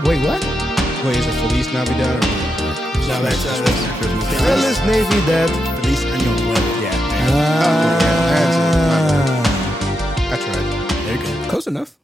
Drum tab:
HH |xxxxxxxxxxxxxxxx|xxxxxxxxxxxxxxxx|xxxxxxoxxxxxxxox|xxxxxxoxxxxxxxox|
CP |----x-------x---|----x-------x---|----x-------x---|----x-------x---|
SD |--o-o-------o---|--o-o-------o---|--o-o-------o---|----o-------o---|
BD |o---o---o---o---|o---o---o---o---|o---o---o---o---|o---o---o---o---|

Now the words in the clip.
Wait, what? Wait, is it Feliz Navidad or is that Merry Christmas? No, that's, Merry uh, that's Merry Christmas. Feliz Navidad. Feliz Año Nuevo. Yeah. There you go. Okay, yeah, that's it. My bad. Ah. I tried. There you good. Close enough.